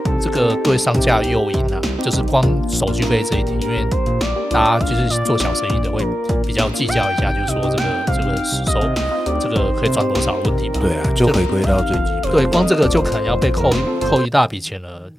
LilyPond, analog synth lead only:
\new Staff \with { instrumentName = "Analog synth lead" } { \time 4/4 \key c \dorian \tempo 4 = 101 a'4. g'2 r8 | r4 bes'4 bes'8 c''8 d''8 d''8 | f''8 d''8 d''4 bes'4 r8 g''8~ | g''8 ees''8 g''8 f''4 ees''8 ees''8 d''8 |
c''4. bes'2 f''8~ | f''8 c''8 ees''8 d''16 c''4 bes'16 c''8 c''8 | }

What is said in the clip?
这个对商家诱因啊，就是光手续费这一点，因为大家就是做小生意的会比较计较一下，就是说这个这个收这个可以赚多少的问题嘛。对啊，就回归到最基本。对，光这个就可能要被扣一扣一大笔钱了。